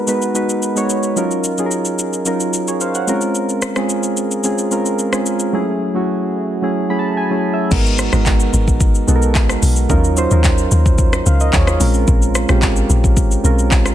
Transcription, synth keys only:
Already playing: G#3 B3 D#4 F#4 A#4 B4
0.07 G#3 B3 D#4 F#4 B4
0.34 G#3 B3 D#4 F#4 B4
0.75 G#3 B3 D#4 F#4 C#5
1.16 F#3 C#4 D#4 F4 A#4
1.58 F#3 C#4 D#4 F4 G#4
1.66 A#4
2.25 F#3 C#4 D#4 F4 A#4
2.68 G#4 C#5
2.81 C5 F5
2.95 C#5 F#5
3.07 G#3 C4 C#4 F4 A#4
3.76 G#3 C4 C#4 F4 G#4
4.44 G#3 C4 C#4 F4 G#4
4.71 G#3 C4 C#4 F4 A#4
5.12 G#3 C4 C#4 F4 G#4
5.53 F#3 A3 C#4 E4 G#4
5.94 F#3 A3 C#4 E4 F#4
6.62 F#3 A3 C#4 E4 G#4
6.89 F#3 A3 C#4 E4 G#4 B5
6.99 A5
7.17 G#5
7.30 F#3 A3 C#4 E4 G#4
7.54 E5
7.71 G#3 B3 D#4 F#4 A#4
8.12 G#3 B3 D#4 F#4 A#4
9.07 G#3 B3 D#4 F#4 A4
9.16 A#4
9.89 F#3 C#4 D#4 F4 A#4
10.16 F#3 C#4 D#4 F4 C5
10.30 F#3 C#4 D#4 F4 A#4
11.26 C5 F5
11.41 A#4 D#5
11.54 G#4 C#5
11.68 F4 A#4
11.80 G#3 C4 C#4 F4 A#4
12.49 G#3 C4 C#4 F4 G4
13.44 G#3 C4 C#4 F4 A#4

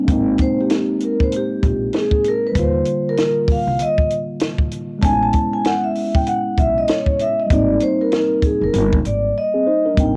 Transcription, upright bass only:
0.08 G#1
1.63 A#1
2.55 D#2
3.67 C2
5.03 A1
6.57 B1
7.50 G#1
8.61 F1
8.74 G1
9.05 G#1
9.97 G#1

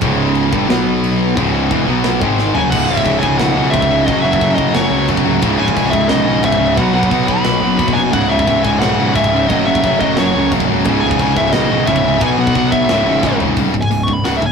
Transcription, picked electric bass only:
0.02 C#1
0.53 G1
0.70 B1
1.37 C#1
1.71 E1
1.87 B1
2.21 G#1
2.55 F#1
2.72 C#1
2.89 C#1
3.06 C#1
3.23 C#1
3.39 B1
3.56 B1
3.74 C#1
4.08 F#1
4.23 F#1
4.41 F#1
4.75 F#1
4.91 C#2
5.09 C#1
5.24 C#1
5.43 C#1
5.59 C#1
5.77 C#1
5.94 C#1
6.10 B1
6.26 B1
6.44 C#1
6.77 B1
6.95 B1
7.12 B1
7.45 B1
7.61 F#1
7.79 F#1
7.95 F#1
8.14 C#1
8.30 C#1
8.48 C#1
8.64 C#1
8.82 B1
8.99 B1
9.15 C#1
9.50 F#1
9.68 F#1
9.84 F#1
10.18 F#1
10.36 C#2
10.52 C#1
10.70 C#1
10.86 C#1
11.03 C#1
11.20 C#1
11.37 C#1
11.53 B1
11.70 B1
11.87 C#1
12.21 B1
12.38 B1
12.56 B1
12.89 C#1
13.06 G#1
13.23 G#1
13.41 G#1
13.58 C#1
13.74 C#1
13.90 C#1
14.24 C#1
14.42 C#1

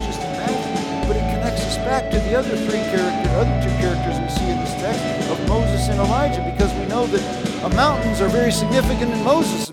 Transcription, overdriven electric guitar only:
Already playing: A5
0.21 F#5
0.50 G5
0.79 A5
1.07 F#5
1.35 E5
2.44 C#5
2.73 E5
3.01 G5
3.28 F#5
3.56 E5
3.85 F#5
4.11 G5
4.40 F#5
4.69 F#5
4.97 E5
5.25 D5
5.52 E5
5.80 F#5
7.71 E5
8.56 B5
8.83 A5

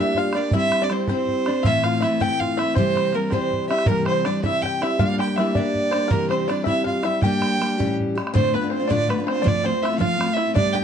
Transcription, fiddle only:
Already playing: E5
0.18 F5
0.37 D5
0.55 E5
0.84 D5
0.92 C5
1.11 C5
1.63 E5 F5
1.84 F5
2.04 E5
2.22 G5
2.39 F5
2.59 E5
2.77 C5
3.15 A#4
3.32 C5
3.69 E5
3.87 A#4
4.07 C5
4.26 D5
4.44 E5
4.62 G5
4.82 E5
5.01 F5
5.20 G5
5.36 E5
5.56 D5
6.11 A#4
6.30 C5
6.48 D5
6.67 E5
6.86 F5
7.06 E5
7.23 G5
8.35 C5
8.54 B4
8.74 C5
8.91 D5
9.10 B4
9.30 C5
9.48 D5
9.66 C5
9.82 E5
9.98 F5
10.34 E5
10.55 D5
10.73 G5

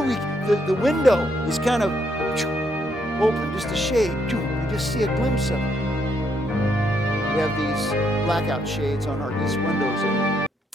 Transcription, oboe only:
Already playing: D5
0.42 D#5
0.78 F5
1.50 D#5
2.92 D5
3.64 C5
4.72 A#4
5.07 C5
6.49 D5
7.90 D#5
9.30 D5

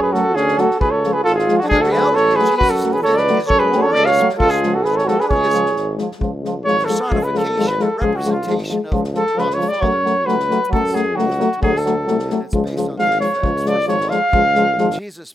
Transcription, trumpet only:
0.02 B4
0.13 A4
0.35 G#4
0.58 A4
0.80 B4
0.91 C#5
1.13 B4
1.24 A4
1.35 G#4
1.58 F#4
1.68 G#4
1.81 A4
1.92 B4
2.15 C#5
2.36 B4
2.57 B4
2.70 A4
2.92 B4
3.03 C#5
3.15 D5
3.47 C#5
3.59 B4
3.81 C#5
3.92 D5
4.05 F5
4.38 A4
4.50 G#4
4.75 A4
4.85 B4
4.97 C#5
5.08 A4
5.20 B4
5.30 C#5
6.64 C#5
6.84 A4
7.07 G#4
7.23 B4
7.37 A4
7.67 B4
7.82 A4
7.99 G#4
8.16 F#4
8.32 F4
9.16 A4
9.39 B4
9.54 C#5
9.68 D5
9.81 C#5
10.26 B4
10.71 A4
10.94 G#4
11.16 F#4
11.62 G#4
11.78 A4
12.99 F5
13.20 C#5
13.68 D5
13.88 C#5
14.09 F5

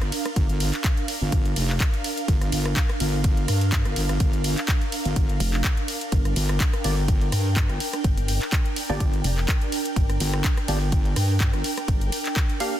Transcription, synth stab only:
6.84 A#3 D4 G4 D5
8.89 A#3 D4 G4 D5
10.68 A#3 D4 G4 D5
12.60 A#3 D4 G4 F5

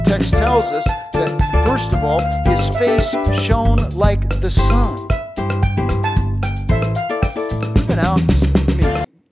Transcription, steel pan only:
0.36 F5
0.45 F5
0.51 F5
0.59 F5
0.66 F5
0.73 F5
0.89 A5
1.15 A5
1.41 A5
1.49 A5
1.56 A5
1.63 A5
1.69 A5
1.77 A5
1.93 F5
2.03 F5
2.09 F5
2.17 F5
2.24 F5
2.31 F5
2.47 F5
2.75 E5
2.83 E5
2.91 E5
2.98 E5
3.06 E5
3.14 E5
3.28 D5
5.11 E5
5.63 G5
6.04 A5
6.43 G5
6.71 E5
6.96 F5
7.22 G5
8.85 F5
8.93 F5
9.00 F5

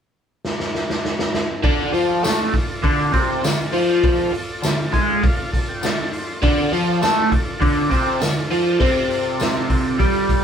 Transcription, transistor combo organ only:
1.65 F4 A4 D5
4.95 E5
5.09 F5
5.22 F5
5.52 A5
5.69 G5
5.84 A5
6.13 C6
6.43 F4 A4 D5

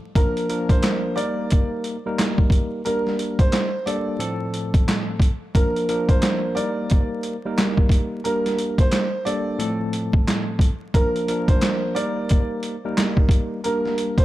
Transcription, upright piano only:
0.15 A#4
0.70 C5
1.16 D5
2.85 A#4
3.40 C5
3.86 D5
5.55 A#4
6.10 C5
6.55 D5
8.24 A#4
8.80 C5
9.25 D5
10.94 A#4
11.49 C5
11.95 D5
13.64 A#4
14.19 C5

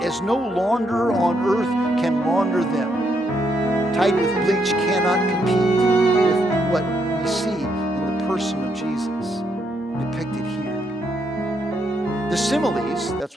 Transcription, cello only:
1.04 C#4
1.12 B3
2.24 C#4
2.95 D#4
3.29 E4
3.99 F#4
4.18 A#4
4.36 G#4
5.41 F#4
6.50 E4
7.61 D#4
9.93 D#4
11.01 E4
11.71 F#4
12.05 F4
13.07 F#4

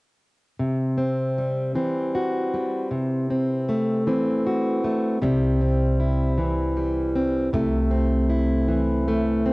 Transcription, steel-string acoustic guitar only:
0.59 C3
0.98 C4
1.38 G3
1.75 E3 C4
2.15 F#4
2.54 G3
2.91 C3
3.30 C4
3.69 A3
4.07 E3 C4
4.47 F#4
4.84 A3
5.22 C3 G3
5.61 C4
6.00 E4
6.38 E3
6.77 G3
7.15 C4
7.53 C3 A3
7.91 C4
8.30 E4
8.68 E3
9.08 A3
9.46 C4

